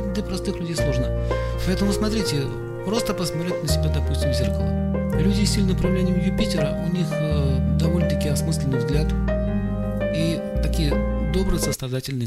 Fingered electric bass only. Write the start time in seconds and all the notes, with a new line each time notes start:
Already playing: A#1
0.79 A#1
3.70 D#2
5.13 A#1
7.31 D#2
8.92 A#1
9.46 G#1
10.55 A#1
11.45 G#1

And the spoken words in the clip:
для простых людей сложно. Поэтому смотрите, просто посмотреть на себя, допустим, в зеркало. Люди с сильным проявлением Юпитера, у них э, довольно-таки осмысленный взгляд и такие добрые сострадательные